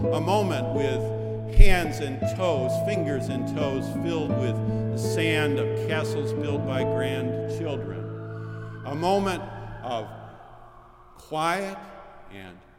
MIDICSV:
0, 0, Header, 1, 2, 480
1, 0, Start_track
1, 0, Key_signature, 3, "major"
1, 0, Tempo, 728155
1, 20, Time_signature, 3, 2, 24, 8
1, 1460, Tempo, 692841
1, 2900, Tempo, 750939
1, 3380, Tempo, 854701
1, 3860, Tempo, 920245
1, 4340, Tempo, 867052
1, 6260, Tempo, 848656
1, 7374, End_track
2, 0, Start_track
2, 0, Title_t, "Nylon-string guitar"
2, 0, Program_c, 0, 24
2, 0, Note_on_c, 0, 45, 43
2, 8, Note_on_c, 0, 61, 34
2, 20, Note_on_c, 0, 64, 31
2, 23, Note_on_c, 0, 71, 58
2, 480, Note_off_c, 0, 71, 0
2, 494, Note_on_c, 0, 69, 44
2, 1195, Note_off_c, 0, 69, 0
2, 1216, Note_on_c, 0, 78, 69
2, 1422, Note_off_c, 0, 45, 0
2, 1428, Note_off_c, 0, 61, 0
2, 1434, Note_off_c, 0, 64, 0
2, 1448, Note_off_c, 0, 78, 0
2, 1462, Note_on_c, 0, 76, 62
2, 1469, Note_on_c, 0, 45, 52
2, 1703, Note_on_c, 0, 52, 40
2, 1955, Note_on_c, 0, 67, 43
2, 2201, Note_on_c, 0, 61, 48
2, 2396, Note_off_c, 0, 76, 0
2, 2423, Note_off_c, 0, 52, 0
2, 2426, Note_on_c, 0, 73, 77
2, 2431, Note_on_c, 0, 52, 39
2, 2653, Note_off_c, 0, 61, 0
2, 2662, Note_on_c, 0, 61, 50
2, 2665, Note_off_c, 0, 67, 0
2, 2878, Note_off_c, 0, 45, 0
2, 2884, Note_off_c, 0, 73, 0
2, 2900, Note_on_c, 0, 74, 73
2, 2902, Note_off_c, 0, 61, 0
2, 2903, Note_on_c, 0, 45, 54
2, 2905, Note_off_c, 0, 52, 0
2, 3141, Note_on_c, 0, 57, 45
2, 3361, Note_off_c, 0, 74, 0
2, 3373, Note_on_c, 0, 69, 61
2, 3379, Note_on_c, 0, 66, 47
2, 3621, Note_on_c, 0, 62, 43
2, 3856, Note_off_c, 0, 57, 0
2, 3863, Note_on_c, 0, 57, 35
2, 4081, Note_off_c, 0, 69, 0
2, 4098, Note_off_c, 0, 62, 0
2, 4104, Note_off_c, 0, 66, 0
2, 4104, Note_on_c, 0, 62, 39
2, 4157, Note_off_c, 0, 45, 0
2, 4163, Note_on_c, 0, 45, 37
2, 4205, Note_on_c, 0, 52, 30
2, 4245, Note_off_c, 0, 62, 0
2, 4247, Note_on_c, 0, 61, 33
2, 4292, Note_on_c, 0, 64, 33
2, 4327, Note_on_c, 0, 69, 39
2, 4342, Note_off_c, 0, 57, 0
2, 6240, Note_off_c, 0, 45, 0
2, 6285, Note_off_c, 0, 52, 0
2, 6330, Note_off_c, 0, 61, 0
2, 6379, Note_off_c, 0, 64, 0
2, 6417, Note_off_c, 0, 69, 0
2, 7374, End_track
0, 0, End_of_file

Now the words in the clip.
A moment with hands and toes, fingers and toes filled with the sand of castles built by grandchildren. A moment of quiet and